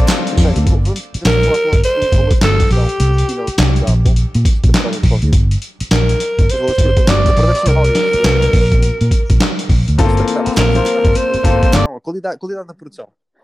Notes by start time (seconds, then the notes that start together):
Already playing: D3 A#3 C4 D4 F4 A4
0.08 snare, clap, closed hi-hat, tambourine
0.27 closed hi-hat
0.37 F2, kick, open hi-hat, tambourine
0.56 D2, closed hi-hat
0.67 G1, kick, closed hi-hat
0.85 closed hi-hat
0.96 closed hi-hat
1.14 muted fingered electric bass stroke, closed hi-hat
1.25 A#1 A#4, snare, clap, closed hi-hat
1.43 closed hi-hat
1.54 closed hi-hat
1.73 G1, kick, closed hi-hat
1.84 C5, closed hi-hat
2.02 muted fingered electric bass stroke, closed hi-hat
2.12 G1, kick, closed hi-hat
2.31 kick, closed hi-hat
2.41 G1 A4, snare, clap, closed hi-hat
2.60 kick, closed hi-hat
2.71 A#1 G4, open hi-hat
2.89 closed hi-hat
3.00 C2, closed hi-hat
3.18 closed hi-hat
3.29 closed hi-hat
3.47 muted fingered electric bass stroke, closed hi-hat
3.58 C2, snare, clap, closed hi-hat
3.76 closed hi-hat
3.87 A#1, closed hi-hat
4.06 kick, closed hi-hat
4.16 closed hi-hat
4.35 A#2, closed hi-hat
4.45 kick, closed hi-hat
4.64 A#1, kick, closed hi-hat
4.74 snare, clap, closed hi-hat
4.93 closed hi-hat
5.03 A#1, kick, open hi-hat
5.22 D2, closed hi-hat
5.33 G1, kick, closed hi-hat
5.51 closed hi-hat
5.62 closed hi-hat
5.80 muted fingered electric bass stroke, closed hi-hat
5.91 A#1 A#4, snare, clap, closed hi-hat
6.09 closed hi-hat
6.20 closed hi-hat
6.39 G1, kick, closed hi-hat
6.50 C5, closed hi-hat
6.68 muted fingered electric bass stroke, closed hi-hat
6.78 G1, kick, closed hi-hat
6.97 kick, closed hi-hat
7.07 G1 D5, snare, clap, closed hi-hat
7.26 kick, closed hi-hat
7.37 A#1, open hi-hat
7.55 closed hi-hat
7.66 C2 A#4, closed hi-hat
7.84 closed hi-hat
7.95 snare, closed hi-hat
8.13 muted fingered electric bass stroke, closed hi-hat
8.24 C2, snare, clap, closed hi-hat
8.42 closed hi-hat
8.53 A#1, kick, open hi-hat
8.72 kick, closed hi-hat
8.83 closed hi-hat
9.01 A#2, closed hi-hat
9.11 kick, closed hi-hat
9.30 A#1, kick, closed hi-hat
9.40 snare, clap, closed hi-hat
9.59 closed hi-hat
9.69 A#1, kick, open hi-hat
9.88 D2, closed hi-hat
9.98 G1 A3 C4 F4 A4, kick, closed hi-hat
10.05 A#3
10.17 closed hi-hat
10.28 closed hi-hat
10.46 muted fingered electric bass stroke, closed hi-hat
10.57 A#1 A#4, snare, clap, closed hi-hat
10.75 A#3 C4 F4 C5, closed hi-hat
10.86 clap, closed hi-hat
11.05 G1, kick, closed hi-hat
11.15 C5, closed hi-hat
11.34 muted fingered electric bass stroke, closed hi-hat
11.44 G1 A#3 C4 F4 A4, kick, closed hi-hat
11.63 kick, closed hi-hat
11.73 G1 D5, snare, clap, closed hi-hat